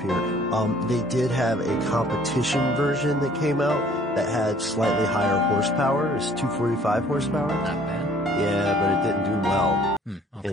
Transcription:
grand piano
Already playing: D2 F3 A3 C4 A4 C5 E5
0.09 A#1 F4 A4 C5
0.31 F3
0.51 A3
0.72 C4
0.92 D4
1.11 C4
1.30 A3 A#4
1.49 C4
1.68 C2 C4 D#4 A4
1.89 D#3
2.10 A3 C5
2.32 C4
2.52 D2 C5 D5 F5
2.73 F3
2.93 A3
3.14 C4
3.32 E4
3.51 F4
3.69 E4 A4 C5 E5
3.90 F4
4.10 E4
4.28 C4
4.47 A3
4.66 A2
4.83 A#1 C5 D5 F5
5.03 F3
5.21 A#3 C5 D5 G5
5.40 C4
5.59 D4
5.78 F4
5.97 A#4
6.15 F4
6.35 D4 F5 A#5
6.41 C6 D6
6.54 C4
6.72 A#3
6.92 F2
7.12 C2
7.31 E3
7.49 A3 A4 C5 E5
7.70 C4
7.89 D4
8.09 E4
8.26 D4 F5
8.47 E4
8.66 D4 D5 E5 G5
8.86 C4
9.05 A3
9.25 G2
9.43 C2 F5 G5 A#5
9.63 F3
9.83 G3 A5

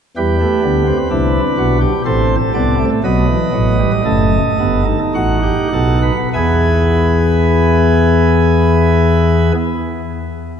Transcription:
pipe organ
0.17 E2 E3 G3 G4 B4
0.40 A3
0.63 D2 D3 B3
0.86 C4
1.10 C2 C3 D4 E4
1.58 B1 B2 F#4
1.81 G4
2.05 A1 A2 C4 A4 C5
2.54 C2 C3 B3 D5
2.79 A3
3.04 B1 B2 F#3 B4 D#5
3.28 E3
3.53 A1 A2 F#3
3.79 G3
4.05 F#1 F#2 A3 A4
4.59 G1 G2 B3
4.86 D#4
5.15 A1 A2 F#4 F#5
5.43 G4
5.72 B1 B2 A4
6.02 B4
6.33 E2 E3 B3 E4 G#4 B4 G#5

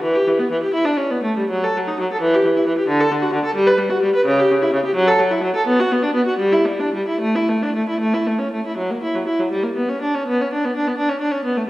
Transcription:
viola
0.02 E3
0.15 G4
0.28 E3
0.39 B3
0.51 E3
0.63 G4
0.74 E4
0.85 D4
0.97 C#4
1.11 B3
1.23 A3
1.37 G3
1.50 F#3
1.64 A4
1.77 F#3
1.88 D#4
2.01 F#3
2.13 A4
2.21 E3
2.34 G4
2.45 E3
2.57 E4
2.67 E3
2.78 G4
2.88 D3
3.00 A4
3.12 D3
3.22 F#4
3.33 D3
3.45 A4
3.55 G3
3.67 B4
3.78 G3
3.90 F#4
4.02 G3
4.15 B4
4.26 C#3
4.39 G4
4.51 C#3
4.62 E4
4.74 C#3
4.86 G4
4.95 F#3
5.08 A4
5.19 F#3
5.31 E4
5.44 F#3
5.56 A4
5.67 B3
5.80 F#4
5.92 B3
6.03 D4
6.15 B3
6.26 F#4
6.39 G3
6.53 E4
6.65 G3
6.80 D4
6.94 G3
7.08 E4
7.21 A3
7.35 E4
7.49 A3
7.62 D4
7.76 A3
7.89 E4
8.01 A3
8.14 E4
8.27 A3
8.39 C#4
8.53 A3
8.66 E4
8.77 F#3
8.91 A#3
9.03 E4
9.15 F#3
9.28 E4
9.39 F#3
9.51 G3
9.63 A#3
9.76 B3
9.89 C#4
10.02 D4
10.14 C#4
10.27 B3
10.41 C#4
10.53 D4
10.65 B3
10.76 D4
10.88 B3
10.98 D4
11.09 C#4
11.21 D4
11.32 C#4
11.45 B3
11.57 A3

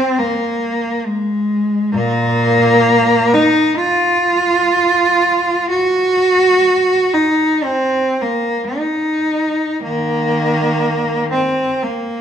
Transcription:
cello
Already playing: C4
0.19 A#3
1.06 G#3
1.94 A#2 A#3
3.33 D#4
3.78 F4
5.70 F#4
7.13 D#4
7.64 C4
8.21 A#3
8.78 D#4
9.82 D#3 A#3
11.32 C4
11.83 A#3

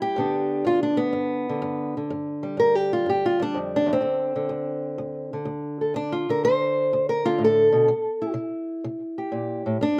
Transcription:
steel-string acoustic guitar
Already playing: C3 G3 E4
0.02 G4
0.16 G2 D3 B3 D4
0.65 G2 F4
0.83 D4
0.97 B3
1.13 G2
1.49 D3
1.62 G2
1.97 D3
2.10 G2
2.43 G3
2.57 G2 A#4
2.75 G4
2.93 F4
3.06 G2 G4
3.26 F4
3.40 G3 D4
3.54 F2
3.76 D4
3.86 E2
3.93 C4
4.01 D2 D3
4.36 D3
4.49 D2
4.98 D2
5.33 D3
5.45 D2
5.81 A4
5.94 D2 D4
6.12 F4
6.29 D3 A#4
6.44 D2 C5
6.93 D2
7.09 A#4
7.25 D3 F4
7.38 A2
7.44 A4
7.72 B2
7.88 C3
8.22 E4
8.34 C3
8.84 C3
9.18 G4
9.32 A#2
9.66 A2
9.81 G2 D4

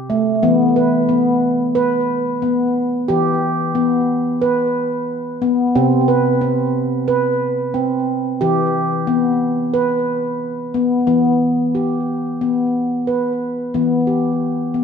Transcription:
handpan
Already playing: C3
0.10 A3
0.43 E3 B3
0.76 B4
1.09 B3
1.75 B4
2.42 B3
3.08 E3 G4
3.75 B3
4.42 B4
5.42 B3
5.75 C3 C4
6.08 B4
6.41 C4
7.08 B4
7.74 C4
8.41 E3 G4
9.07 B3
9.74 B4
10.74 B3
11.07 E3 B3
11.75 G4
12.41 B3
13.07 B4
13.74 E3 B3
14.07 G4
14.74 B3

